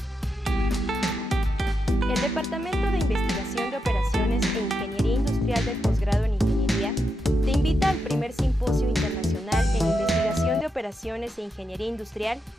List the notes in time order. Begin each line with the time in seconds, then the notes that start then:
0.46 G3 B3 E4 G4, kick, closed hi-hat
0.74 closed hi-hat
0.89 A4
1.03 snare, closed hi-hat
1.31 G4, kick, closed hi-hat
1.60 G4, kick, closed hi-hat
1.88 G3 B3 E4 G4, kick, closed hi-hat
2.02 B4
2.16 snare, closed hi-hat
2.44 closed hi-hat
2.73 G3 B3 E4 G4, kick, closed hi-hat
3.01 kick, closed hi-hat
3.15 A4
3.29 snare, closed hi-hat
3.57 G4, closed hi-hat
3.86 B4, kick, closed hi-hat
4.14 G3 B3 E4 G4 A4, kick, closed hi-hat
4.42 snare, closed hi-hat
4.71 G4, closed hi-hat
4.99 A1 A3 C#4 E4 G4, kick, closed hi-hat
5.27 A1, closed hi-hat
5.42 A1
5.56 A1, snare, closed hi-hat
5.84 A2, kick, closed hi-hat
6.12 A1, kick, closed hi-hat
6.41 A2 A3 C#4 E4 G4, kick, closed hi-hat
6.69 A1, snare, closed hi-hat
6.97 B1, closed hi-hat
7.26 D2 A3 D4 F#4 A4, kick, closed hi-hat
7.54 D2, kick, closed hi-hat
7.68 D2
7.82 D2, snare, closed hi-hat
8.11 D3, closed hi-hat
8.39 D2, kick, closed hi-hat
8.67 D3 A3 D4 F#4 A4, kick, closed hi-hat
8.96 D2, snare, closed hi-hat
9.24 E2, closed hi-hat
9.52 E2 E3 G3 B3 G5, kick, closed hi-hat, crash
9.80 E3 E5, closed hi-hat
10.09 E2, snare, closed hi-hat
10.37 E2, closed hi-hat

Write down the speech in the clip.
El Departamento de Investigación de Operaciones e Ingeniería Industrial del Posgrado en Ingeniería te invita al primer simposio internacional en investigación de operaciones e ingeniería industrial,